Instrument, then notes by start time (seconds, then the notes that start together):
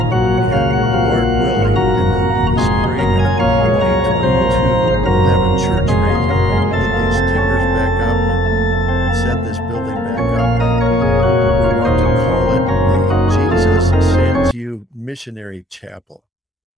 pipe organ
0.12 A#1 A#2 F#3 F#4 F#5
0.52 C#2 C#3 A#3 F5
0.73 F#5
0.93 C2 C3 F4
1.14 A#1 A#2
1.56 G#1 G#2
1.76 F#1 F#2 F#4 A#5
1.96 F1 F2
2.37 D#1 D#2
2.57 F1 F2 G#3 G#4 C6
2.99 F#1 F#2 F#3 A#4 A#5
3.19 G#5
3.39 A#1 A#2 A#3 C#5 F5
3.61 G#3
3.81 C#2 C#3 F#3 A#5
4.02 F3
4.23 C2 C3 C5
4.43 A#1 A#2
4.85 G#1 G#2
5.05 F#1 F#2 F#3 A#4 A#5
5.26 F1 F2
5.67 D#1 D#2
5.88 F1 F2 G#3 G#4 C6
6.10 A#3
6.30 F#1 F#2 F#3 A#4
6.52 G#3
6.73 F1 F2 A3 A4 A5
6.94 A#3
7.16 C4
7.37 C#4
7.59 C4
8.02 A#3
8.46 A3
8.88 C4
9.10 A#3
9.31 A3
9.75 C4
9.96 A#3
10.18 A#1 A#2 C#4 C#5
10.39 F5
10.60 A#3 A#4 D#5
10.81 C#5
11.02 F1 F2 G#4
11.23 F#4
11.43 C#1 C#2
11.64 F4
11.85 D#1 D#2 D#4 C5
12.05 C#4
12.26 F1 F2
12.47 C4
12.68 F#1 F#2 C#4 A#4
13.10 F#1 F#2 D#4 F#4
13.31 G#4
13.51 F1 F2 A3 F4 A4
13.93 C4 D#4 A#4
14.14 C5
14.35 F1 F2 C#4 C#5